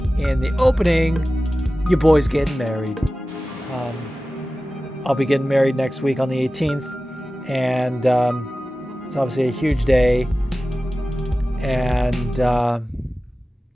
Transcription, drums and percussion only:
0.05 kick loud
0.05 closed hi-hat medium
0.25 kick loud
0.45 closed hi-hat medium
0.65 kick loud
0.85 snare loud
0.85 closed hi-hat medium
1.05 closed hi-hat medium
1.16 cross-stick loud
1.25 closed hi-hat medium
1.46 closed hi-hat medium
1.52 closed hi-hat medium
1.59 closed hi-hat medium
1.66 kick loud
1.66 closed hi-hat medium
2.06 closed hi-hat medium
2.26 kick medium
2.26 open hi-hat medium
2.46 snare loud
2.46 closed hi-hat medium
2.67 closed hi-hat medium
2.87 closed hi-hat medium
2.97 cross-stick loud
3.07 closed hi-hat medium
9.71 kick loud
9.71 closed hi-hat medium
9.71 crash medium
9.91 kick medium
10.11 closed hi-hat medium
10.31 kick medium
10.52 snare loud
10.52 closed hi-hat medium
10.72 closed hi-hat medium
10.92 closed hi-hat medium
11.12 closed hi-hat medium
11.19 closed hi-hat medium
11.25 closed hi-hat medium
11.32 kick loud
11.32 closed hi-hat medium
11.72 closed hi-hat medium
11.92 kick medium
12.13 snare loud
12.13 closed hi-hat medium
12.33 closed hi-hat medium
12.53 closed hi-hat medium

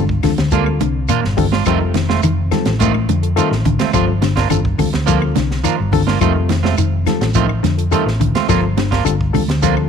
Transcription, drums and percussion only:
0.09 kick medium
0.23 kick medium
0.23 snare soft
0.23 open hi-hat medium
0.23 high conga medium
0.23 low conga medium
0.23 claves medium
0.23 shekere soft
0.38 snare medium
0.38 closed hi-hat medium
0.51 kick medium
0.51 closed hi-hat medium
0.51 high conga medium
0.51 shekere medium
0.66 claves medium
0.80 closed hi-hat medium
0.80 high conga medium
0.80 shekere soft
1.09 closed hi-hat medium
1.09 low conga medium
1.09 claves medium
1.09 shekere medium
1.25 snare soft
1.38 kick medium
1.38 open hi-hat medium
1.38 low conga medium
1.38 shekere soft
1.52 snare medium
1.52 high conga medium
1.66 kick medium
1.66 closed hi-hat medium
1.66 claves medium
1.66 shekere medium
1.94 snare medium
1.94 closed hi-hat soft
1.94 high conga medium
1.94 shekere soft
2.09 snare medium
2.09 high conga medium
2.23 closed hi-hat medium
2.23 low conga medium
2.23 claves medium
2.23 shekere medium
2.51 snare soft
2.51 closed hi-hat soft
2.51 high conga medium
2.51 low conga medium
2.51 claves medium
2.51 shekere soft
2.65 snare medium
2.65 closed hi-hat soft
2.80 kick medium
2.80 closed hi-hat medium
2.80 high conga medium
2.80 shekere medium
2.94 claves medium
3.09 closed hi-hat medium
3.09 high conga medium
3.09 shekere soft
3.23 closed hi-hat soft
3.37 closed hi-hat medium
3.37 claves medium
3.37 shekere medium
3.52 snare soft
3.65 kick medium
3.65 closed hi-hat medium
3.65 low conga medium
3.65 shekere soft
3.79 snare medium
3.79 closed hi-hat medium
3.79 high conga medium
3.93 kick medium
3.93 closed hi-hat medium
3.93 claves medium
3.93 shekere medium
4.22 snare medium
4.22 closed hi-hat soft
4.22 high conga medium
4.22 shekere soft
4.37 kick medium
4.37 snare medium
4.37 closed hi-hat medium
4.50 closed hi-hat medium
4.50 low conga medium
4.50 claves medium
4.50 shekere medium
4.65 kick medium
4.79 kick medium
4.79 open hi-hat medium
4.79 high conga medium
4.79 low conga medium
4.79 claves medium
4.79 shekere soft
4.93 snare medium
4.93 closed hi-hat medium
5.07 kick medium
5.07 closed hi-hat medium
5.07 shekere medium
5.22 claves medium
5.36 snare soft
5.36 closed hi-hat medium
5.36 high conga medium
5.36 shekere soft
5.51 snare soft
5.64 closed hi-hat medium
5.64 claves medium
5.64 shekere medium
5.92 kick medium
5.92 open hi-hat medium
5.92 low conga medium
5.92 shekere soft
6.07 snare medium
6.07 high conga medium
6.21 kick medium
6.21 closed hi-hat medium
6.21 claves medium
6.21 shekere medium
6.49 snare medium
6.49 closed hi-hat soft
6.49 high conga medium
6.49 shekere soft
6.64 snare medium
6.64 high conga medium
6.78 closed hi-hat medium
6.78 claves medium
6.78 shekere medium
7.07 snare soft
7.07 closed hi-hat soft
7.07 high conga medium
7.07 low conga medium
7.07 claves medium
7.07 shekere soft
7.21 snare medium
7.21 closed hi-hat soft
7.34 kick medium
7.34 closed hi-hat medium
7.34 shekere medium
7.49 claves medium
7.64 snare soft
7.64 closed hi-hat soft
7.64 high conga medium
7.64 shekere soft
7.79 closed hi-hat medium
7.92 closed hi-hat medium
7.92 low conga medium
7.92 claves medium
7.92 shekere medium
8.08 snare soft
8.21 kick medium
8.21 closed hi-hat soft
8.21 low conga medium
8.21 shekere soft
8.35 snare medium
8.35 closed hi-hat medium
8.35 high conga medium
8.49 kick medium
8.49 snare soft
8.49 closed hi-hat medium
8.49 claves medium
8.49 shekere medium
8.78 snare medium
8.78 closed hi-hat soft
8.78 high conga medium
8.78 shekere soft
8.92 kick medium
8.92 snare medium
8.92 closed hi-hat soft
9.06 closed hi-hat medium
9.06 claves medium
9.06 shekere medium
9.21 kick medium
9.34 kick medium
9.34 open hi-hat medium
9.34 high conga medium
9.34 low conga medium
9.34 claves medium
9.34 shekere soft
9.49 snare medium
9.49 closed hi-hat medium
9.62 kick medium
9.62 closed hi-hat medium
9.62 shekere medium
9.77 claves medium

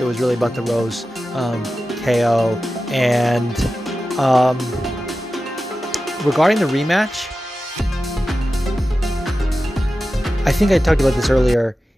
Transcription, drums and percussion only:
0.05 tambourine soft
0.17 open hi-hat loud
0.17 tambourine medium
0.30 snare soft
0.30 tambourine soft
0.41 tambourine soft
0.54 tambourine soft
0.54 claves soft
0.66 snare soft
0.66 open hi-hat loud
0.66 tambourine medium
0.79 tambourine soft
0.90 snare medium
0.90 tambourine medium
1.03 tambourine soft
1.16 open hi-hat loud
1.16 tambourine medium
1.16 claves medium
1.29 tambourine soft
1.40 tambourine medium
1.54 tambourine soft
1.65 snare medium
1.65 open hi-hat loud
1.65 tambourine medium
1.77 tambourine soft
1.77 claves soft
1.89 snare medium
1.89 tambourine medium
2.02 tambourine soft
2.14 open hi-hat loud
2.14 tambourine medium
2.26 tambourine soft
2.38 tambourine medium
2.38 claves soft
2.52 tambourine soft
2.63 snare medium
2.63 open hi-hat loud
2.63 tambourine medium
2.76 tambourine soft
2.88 snare medium
2.88 tambourine medium
3.00 tambourine soft
3.00 claves medium
3.12 open hi-hat loud
3.12 tambourine loud
3.25 snare medium
3.25 tambourine soft
3.37 tambourine medium
3.49 tambourine soft
3.61 snare medium
3.61 open hi-hat loud
3.61 tambourine medium
3.61 claves soft
3.75 tambourine soft
3.86 snare medium
3.86 tambourine medium
3.98 tambourine soft
4.11 snare medium
4.11 open hi-hat loud
4.11 tambourine medium
4.23 tambourine soft
4.23 claves soft
4.35 snare medium
4.35 tambourine medium
4.47 tambourine soft
4.60 snare medium
4.60 open hi-hat loud
4.60 tambourine loud
4.72 tambourine soft
4.84 snare medium
4.84 tambourine medium
4.84 claves soft
4.97 tambourine soft
5.08 snare medium
5.08 open hi-hat loud
5.08 tambourine loud
5.33 snare medium
5.33 tambourine medium
5.45 tambourine soft
5.45 claves medium
5.58 snare medium
5.58 open hi-hat loud
5.58 tambourine medium
5.71 tambourine soft
5.83 snare medium
5.83 tambourine medium
5.95 snare medium
5.95 tambourine soft
6.07 snare medium
6.07 open hi-hat loud
6.07 tambourine loud
6.07 claves medium
6.19 snare medium
6.19 tambourine soft
6.32 snare medium
6.32 tambourine soft
6.44 snare medium
6.44 tambourine soft
6.56 snare loud
6.56 open hi-hat loud
6.56 tambourine medium
6.69 snare medium
6.69 tambourine soft
6.69 claves medium
7.79 kick loud
7.79 tambourine soft
7.79 claves medium
7.92 tambourine soft
8.04 open hi-hat loud
8.04 tambourine loud
8.17 tambourine soft
8.29 kick loud
8.29 clap loud
8.29 tambourine medium
8.41 tambourine soft
8.41 claves medium
8.53 open hi-hat loud
8.53 tambourine loud
8.65 tambourine soft
8.78 kick loud
8.78 tambourine medium
8.90 tambourine soft
9.02 open hi-hat loud
9.02 tambourine loud
9.02 claves medium
9.15 tambourine soft
9.27 kick loud
9.27 clap loud
9.27 tambourine medium
9.40 tambourine soft
9.52 open hi-hat loud
9.52 tambourine medium
9.64 tambourine soft
9.64 claves medium
9.76 kick loud
9.76 tambourine soft
9.88 tambourine soft
10.01 open hi-hat loud
10.01 tambourine loud
10.14 tambourine soft
10.25 kick loud
10.25 clap loud
10.25 tambourine medium
10.25 claves medium
10.38 tambourine soft
10.50 open hi-hat loud
10.50 tambourine medium
10.62 tambourine soft
10.75 kick loud
10.75 tambourine medium
10.87 tambourine soft
10.87 claves medium
10.99 open hi-hat loud
10.99 tambourine loud
11.12 tambourine soft
11.24 kick loud
11.24 clap loud
11.24 tambourine medium
11.37 tambourine soft
11.48 open hi-hat loud
11.48 tambourine loud
11.48 claves medium

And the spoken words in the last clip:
It was really about the Rose um, KO. And um, regarding the rematch, I think I talked about this earlier.